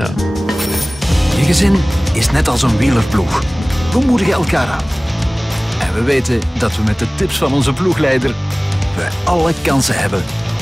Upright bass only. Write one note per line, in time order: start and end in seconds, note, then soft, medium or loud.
0.00 0.12 F2 medium
0.18 0.30 F2 medium
0.36 0.81 F2 medium
0.81 0.93 C#2 medium
1.43 1.99 C#2 loud
2.05 2.25 G#1 medium
2.23 2.44 C#2 medium
2.54 2.64 C#2 medium
2.68 3.24 C#2 medium
3.31 3.43 C#2 medium
3.93 4.49 A#1 medium
4.56 4.75 F2 medium
4.73 5.12 A#1 medium
5.18 5.30 A#1 medium
5.36 5.81 A#1 medium
5.81 5.93 G#1 medium
6.43 6.99 D#2 medium
7.05 7.25 A#1 medium
7.23 7.44 D#2 medium
7.55 7.64 D#2 medium
8.31 8.43 D#2 medium